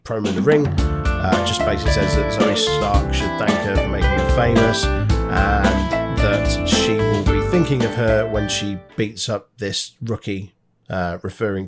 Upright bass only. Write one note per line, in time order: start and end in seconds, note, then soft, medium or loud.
0.78 1.00 D2 loud
1.06 1.49 F2 medium
1.59 1.81 D2 medium
1.86 2.19 D2 medium
2.26 2.48 A1 medium
2.67 2.78 D2 medium
2.80 2.91 B1 medium
2.94 3.16 C2 loud
3.20 3.64 E2 medium
3.75 3.97 C2 medium
4.01 4.45 C2 medium
4.43 4.65 G1 medium
4.83 4.94 C2 loud
4.96 5.07 G#1 loud
5.10 5.32 A1 loud
5.37 5.81 C2 medium
5.91 6.13 A1 medium
6.17 6.50 A1 medium
6.59 6.81 E1 medium
6.99 7.10 A1 loud
7.13 7.24 F#1 medium
7.26 7.48 G1 loud
7.53 7.97 B1 medium
8.07 8.29 A1 medium
8.34 8.45 A1 loud
8.48 8.59 G1 medium
8.75 8.86 C2 medium
9.02 9.13 D2 medium
9.16 9.38 G2 loud